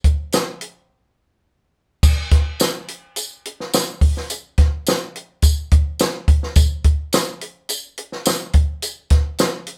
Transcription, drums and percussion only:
0.04 kick, closed hi-hat
0.32 snare, closed hi-hat, tambourine
0.61 closed hi-hat
2.03 kick, crash, tambourine
2.31 kick, snare, closed hi-hat
2.59 snare, closed hi-hat, tambourine
2.88 closed hi-hat
3.16 closed hi-hat, tambourine
3.45 closed hi-hat
3.60 snare
3.73 snare, closed hi-hat, tambourine
4.01 kick, open hi-hat
4.17 snare
4.30 closed hi-hat, tambourine
4.58 kick, snare, closed hi-hat
4.87 snare, closed hi-hat, tambourine
5.16 closed hi-hat
5.42 kick, closed hi-hat, tambourine
5.71 kick, closed hi-hat
5.99 snare, closed hi-hat, tambourine
6.28 kick, closed hi-hat
6.43 snare
6.56 kick, closed hi-hat, tambourine
6.84 kick, closed hi-hat
7.12 snare, closed hi-hat, tambourine
7.41 closed hi-hat
7.69 closed hi-hat, tambourine
7.98 closed hi-hat
8.12 snare
8.26 snare, closed hi-hat, tambourine
8.53 kick, closed hi-hat
8.82 closed hi-hat, tambourine
9.10 kick, snare, closed hi-hat
9.38 snare, closed hi-hat, tambourine
9.67 closed hi-hat

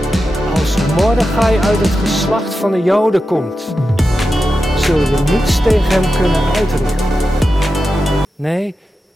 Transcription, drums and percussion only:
0.03 closed hi-hat
0.13 kick, snare, closed hi-hat
0.35 closed hi-hat
0.56 kick, snare, closed hi-hat
0.78 snare, closed hi-hat
0.89 closed hi-hat
0.99 kick, snare, closed hi-hat
1.20 snare, closed hi-hat
1.42 kick, snare, closed hi-hat
1.63 snare, closed hi-hat
1.75 closed hi-hat
1.85 kick, snare, closed hi-hat
2.06 snare, closed hi-hat
3.68 high tom
3.77 mid tom
3.89 mid tom
3.99 kick, closed hi-hat, crash
4.20 clap, closed hi-hat
4.32 closed hi-hat
4.42 closed hi-hat
4.63 closed hi-hat
4.85 clap, closed hi-hat
5.06 closed hi-hat
5.18 closed hi-hat
5.27 closed hi-hat
5.49 kick, closed hi-hat
5.70 kick, closed hi-hat
5.92 clap, closed hi-hat
6.03 closed hi-hat
6.13 closed hi-hat
6.35 closed hi-hat
6.56 clap, closed hi-hat
6.77 closed hi-hat
6.89 closed hi-hat
6.99 closed hi-hat
7.20 closed hi-hat
7.42 kick, closed hi-hat
7.63 clap, closed hi-hat
7.75 closed hi-hat
7.85 closed hi-hat
8.06 closed hi-hat

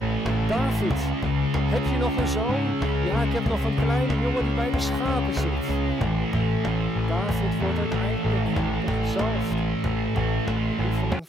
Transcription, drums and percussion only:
0.26 cajon slap
0.91 cajon bass
1.23 cajon bass
1.54 cajon slap
2.18 cajon bass
2.82 cajon slap
3.46 cajon bass
3.78 cajon bass
4.10 cajon slap
4.57 cajon slap
4.74 cajon bass
5.05 cajon bass
5.37 cajon slap
6.01 cajon bass
6.33 cajon bass
6.65 cajon slap
7.29 cajon bass
7.92 cajon slap
8.56 cajon bass
8.88 cajon bass
9.19 cajon slap
9.68 cajon slap
9.84 cajon bass
10.16 cajon bass
10.48 cajon slap
11.12 cajon bass

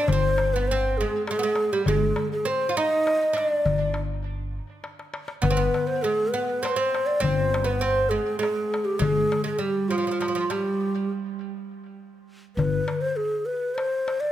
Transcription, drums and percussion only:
0.08 darbuka dum
0.38 darbuka tek
0.99 darbuka ka
1.27 darbuka tek
1.55 darbuka tek
1.72 darbuka ka
1.86 darbuka dum
2.16 darbuka tek
3.07 darbuka tek
3.37 darbuka tek
3.52 darbuka ka
3.66 darbuka dum
3.94 darbuka tek
4.24 darbuka ka
4.84 darbuka tek
4.99 darbuka ka
5.14 darbuka tek
5.28 darbuka ka
5.43 darbuka dum
5.74 darbuka tek
6.35 darbuka ka
6.65 darbuka tek
6.94 darbuka tek
7.10 darbuka ka
7.24 darbuka dum
7.54 darbuka tek
8.43 darbuka tek
8.74 darbuka tek
8.89 darbuka ka
9.02 darbuka dum
9.32 darbuka tek
9.93 darbuka ka
10.22 darbuka tek
10.51 darbuka tek
12.59 darbuka dum
12.88 darbuka tek
13.49 darbuka ka
13.78 darbuka tek
14.08 darbuka tek
14.23 darbuka ka

